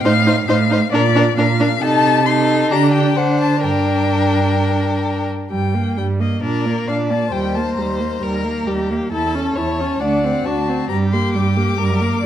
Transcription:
0.03 A2 D#4 C5 F5
0.26 D#4 C5
0.47 A2 D#4 C5 F5
0.70 D#4 C5
0.92 A#2 D4 A#4 D5
1.15 D4 A#4
1.37 A#2 D4 A#4 F5
1.60 D4 A#4
1.82 C3 D#4 A4 A5
2.26 D#4 A4 C6
2.71 D3 D4 G4 A#5
2.94 G5
3.17 D3 D4 C5 F#5
3.41 A5
3.63 G2 D4 A#4 G5
5.51 G2 G3 G5
5.74 A#3
5.97 G2 G3 G5
6.20 A#3 D#5
6.42 A#2 D4 A#4 D5
6.66 A#3
6.87 A#2 D4 D5 F5
7.10 A#3 A5
7.32 D#2 G3 C5 G5
7.55 A#3 A5
7.77 D#2 G3 A#5
8.01 A#3
8.23 D#2 G3 A#4
8.44 A#3
8.67 D#2 G3 G4
8.90 A#3
9.12 E2 E4 A4 A5
9.35 C#4
9.56 E2 E4 C#5 A5
9.80 C#4
10.00 D2 D4 D5 F#5
10.25 C4
10.45 D2 D4 F#4 A5
10.69 C4
10.89 G2 G3 G4 A#5
11.12 A#3 C6
11.33 G2 G3 D6
11.57 A#3
11.78 G2 G3 A#4
12.01 A#3
12.22 G2 D5

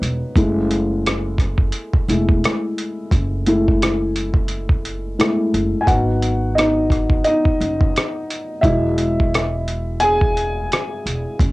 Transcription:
Already playing: F#3 G#3 B3 D#4 B4
0.02 E1, closed hi-hat
0.36 F#1 G#3 A3 E4, kick, closed hi-hat
0.71 closed hi-hat
1.06 cross-stick, closed hi-hat
1.38 kick, cross-stick, closed hi-hat
1.58 kick
1.72 closed hi-hat
1.94 kick
2.08 E1 G#3 A3 E4, closed hi-hat
2.29 kick
2.44 cross-stick, closed hi-hat
2.78 closed hi-hat
3.11 F#1, kick, closed hi-hat
3.46 G#3 A3 E4, closed hi-hat
3.68 kick
3.82 cross-stick, closed hi-hat
4.16 closed hi-hat
4.34 kick
4.48 closed hi-hat
4.69 kick
4.85 closed hi-hat
5.19 G#3 A3 E4, cross-stick, closed hi-hat
5.54 F#1, closed hi-hat
5.81 G#5
5.87 G#1 F#3 B3 D#4 F#4 F#5, kick, closed hi-hat
6.22 closed hi-hat
6.55 D#4 D#5, closed hi-hat
6.59 cross-stick
6.90 kick, cross-stick, closed hi-hat
7.10 kick
7.24 D#4 D#5, closed hi-hat
7.45 kick
7.60 F#1, closed hi-hat
7.81 kick
7.96 cross-stick, closed hi-hat
8.31 closed hi-hat
8.61 E1 F#3 G#3 E4 D#5 E5, kick, closed hi-hat
8.98 closed hi-hat
9.20 kick
9.34 cross-stick, closed hi-hat
9.68 closed hi-hat
10.00 G#4 G#5, closed hi-hat
10.21 kick
10.37 closed hi-hat
10.72 cross-stick, closed hi-hat
11.06 E1, closed hi-hat
11.39 F#1, kick, closed hi-hat

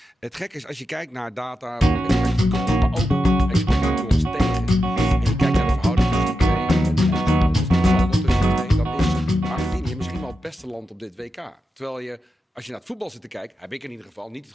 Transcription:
1.81 D#2 D#3 A#3 C#4 F#4, kick, closed hi-hat, high conga, shekere
1.95 C#4 F#4
2.09 A#1 A#3 C#4 F#4, snare, closed hi-hat, high conga, shekere
2.25 snare, closed hi-hat
2.38 F#3, closed hi-hat, high conga, shekere
2.53 C#4 F#4, snare
2.67 A#1 D#3 A#3 C#4 F#4, closed hi-hat, shekere
2.82 kick
2.96 C#3, closed hi-hat, high conga, shekere
3.10 C#3 C#4 F#4, high conga
3.25 F#3 C#4 F#4, kick, closed hi-hat, high conga, shekere
3.40 kick, closed hi-hat
3.54 D#3, muted fingered electric bass stroke, closed hi-hat, high conga, shekere
3.67 C#2 C#4 F#4, kick, snare
3.82 G#3 A#3 C#4 F#4, closed hi-hat, shekere
3.97 closed hi-hat
4.11 D#2, muted clean electric guitar stroke, kick, closed hi-hat, high conga, shekere
4.25 C#4 F#4
4.39 A#1 F3 A#3 C#4 F#4, kick, snare, closed hi-hat, high conga, shekere
4.54 closed hi-hat
4.68 F#3, closed hi-hat, shekere
4.83 C#4 F#4
4.96 A#1 D#3 A#3 C#4 F#4, snare, open hi-hat, shekere
5.11 kick, closed hi-hat
5.26 C#3, closed hi-hat, high conga, shekere
5.39 C#3 C#4 F#4, snare, high conga
5.54 A#3 C#4 F#4, kick, closed hi-hat, high conga, shekere
5.69 kick, closed hi-hat
5.84 D#3, muted fingered electric bass stroke, closed hi-hat, high conga, shekere
5.97 A#1 C#4 F#4, kick, snare, high conga
6.12 G#3 A#3 C#4 F#4, closed hi-hat, high conga, shekere
6.27 closed hi-hat
6.40 G#1 D#3 F#3 B3 D#4 F#4, kick, closed hi-hat, high conga, shekere
6.55 B3 D#4 F#4
6.69 D#2 F3 F#3 B3 D#4, muted clean electric guitar stroke, snare, closed hi-hat, high conga, shekere
6.85 closed hi-hat
6.98 F#3, snare, closed hi-hat, high conga, shekere
7.12 B3 D#4 F#4, snare
7.26 D#2 D#3 F#3 B3 D#4 F#4, closed hi-hat, shekere
7.42 kick
7.55 C#3, closed hi-hat, high conga, shekere
7.70 F2 B3 D#4 F#4, snare, high conga
7.84 F#3 B3 D#4 F#4, kick, snare, closed hi-hat, high conga, shekere
7.99 kick, closed hi-hat
8.13 D#3, muted fingered electric bass stroke, closed hi-hat, high conga, shekere
8.28 F#1 B3 D#4 F#4, kick, snare
8.41 F#3 G#3 B3 D#4 F#4, closed hi-hat, high conga, shekere
8.58 closed hi-hat
8.70 G#1 D#3, kick, closed hi-hat, high conga, shekere
8.85 B3 D#4 F#4
8.99 D#2 F3 F#3 B3 F#4, kick, snare, closed hi-hat, high conga, shekere
9.15 snare, closed hi-hat
9.28 F#3, closed hi-hat, high conga, shekere
9.43 B3 D#4 F#4, snare
9.57 D#2 D#3 F#3 B3 D#4 F#4, snare, open hi-hat, shekere
9.72 kick, closed hi-hat
9.85 C#3, closed hi-hat, high conga, shekere
10.00 F2 B3 D#4 F#4, high conga
10.14 F#3 B3 D#4 F#4, kick, snare, closed hi-hat, high conga, shekere
10.30 kick, closed hi-hat
10.43 D#3, muted fingered electric bass stroke, closed hi-hat, high conga, shekere
10.58 F#1 B3 D#4 F#4, kick, snare, high conga
10.71 F#3 G#3 B3 D#4 F#4, closed hi-hat, shekere
10.88 closed hi-hat

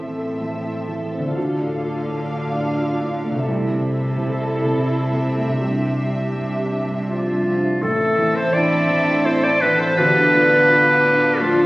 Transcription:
Already playing: A1 E2 A2 C4 E4 A4 E5
0.17 A4
0.41 E2
0.64 E4
0.89 E2
1.12 C4
1.18 D3 A3
1.27 F4
1.32 A4
1.36 D2 D3 D4 F5
1.60 A2
1.83 F4
2.07 A2
2.31 A4
2.54 A2
2.78 F4
3.01 A2
3.24 A3
3.30 C3
3.35 A3
3.39 E5
3.43 A4
3.47 C2 C3 E4 A4 E5
3.71 C3
3.94 E4
4.18 C3
4.42 A4
4.65 C3
4.89 E4
5.13 C3
5.37 A3
5.44 C3
5.49 D4
5.53 C4
5.57 C2 D4 G4
5.62 G4
5.86 G2
6.11 E4
6.36 G2
6.60 G4
6.84 G2
7.08 F3 F4 E5
7.33 G2
7.57 D4
7.82 A1 A2 A3 C4 A4 E5
8.18 E2 E3
8.36 C4 C5
8.54 D4 E4 D5
8.90 E2 D4 E4
9.25 C4 E4 C5
9.44 D4 D5
9.61 E2 E3 B3 B4
9.79 C4 C5
9.97 D2 D3 B3 D4 G4 B4 F5
10.33 A2 D4 F4
10.69 D4 F4
11.04 A2
11.40 F3 A3 F4

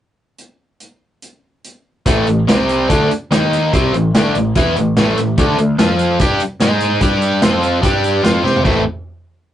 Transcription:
0.38 closed hi-hat
0.80 closed hi-hat
1.22 closed hi-hat
1.64 closed hi-hat
2.06 A1 A2 E3 A3, kick, closed hi-hat
2.26 A1 A2 E3, closed hi-hat
2.47 C2 C3 G3 C4, snare, closed hi-hat
2.69 closed hi-hat
2.89 D2 D3 A3 D4, kick, closed hi-hat
3.10 muted overdriven electric guitar stroke, muted picked electric bass stroke, closed hi-hat
3.31 D#2 D#3 A#3 D#4, snare, closed hi-hat
3.53 snare, closed hi-hat
3.73 C2 C3 G3 C4, kick, closed hi-hat
3.94 A1 A2 E3, closed hi-hat
4.14 D2 D3 A3 D4, snare, closed hi-hat
4.34 A1 A2 E3, closed hi-hat
4.55 E2 E3 B3 E4, kick, closed hi-hat
4.76 A1 A2 E3, closed hi-hat
4.97 A1 A2 E3 A3, snare, closed hi-hat
5.17 A1 A2 E3, snare, closed hi-hat
5.38 D2 D3 A3 D4, kick, closed hi-hat
5.57 D2 D3 A3, closed hi-hat
5.78 F2 F3 C4 F4, snare, closed hi-hat
5.99 closed hi-hat
6.19 G2 G3 D4 G4, kick, closed hi-hat
6.40 muted picked electric bass stroke, muted overdriven electric guitar stroke, closed hi-hat
6.60 G#2 G#3 D#4 G#4, snare, closed hi-hat
6.80 snare, closed hi-hat
7.01 G2 G3 D4 G4, kick, closed hi-hat
7.22 closed hi-hat
7.42 F2 F3 C4 F4, snare, closed hi-hat
7.63 closed hi-hat
7.82 G2 G3 D4 G4, kick, closed hi-hat
8.04 closed hi-hat
8.23 F2 F3 C4 F4, snare, closed hi-hat
8.43 C3 C4 G4 C5, snare
8.56 floor tom
8.64 A1 A2 E3 A3 C4 E4, kick, crash

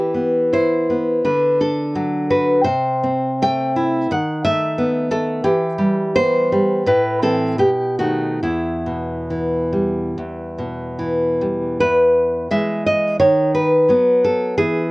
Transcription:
Already playing: E3 G4
0.14 B3
0.53 E4 C5
0.90 B3
1.24 D3 B4
1.60 D4 A4
1.95 F#3
2.30 F#4 B4
2.64 C3 C5
3.03 C4
3.42 A3 G5
3.76 E4
4.11 D#3 F#5
4.45 A3 E5
4.78 B3
5.11 A3 A4
5.44 E3 G4
5.78 G3
6.16 B3 C5
6.52 G3
6.86 A2 B4
7.23 E3 C4 A4
7.58 B2 G4
7.99 D#3 A3 F#4
8.43 E2 E4
8.86 B2
9.30 E3
9.73 G3
10.18 E2
10.58 B2
10.99 E3
11.41 G3
11.80 E2 B4
12.51 E3 G#3 E5
12.86 D#5
13.20 D#3 C#5
13.54 B4
13.88 F#3 B3
14.24 A4
14.57 E3 G#4

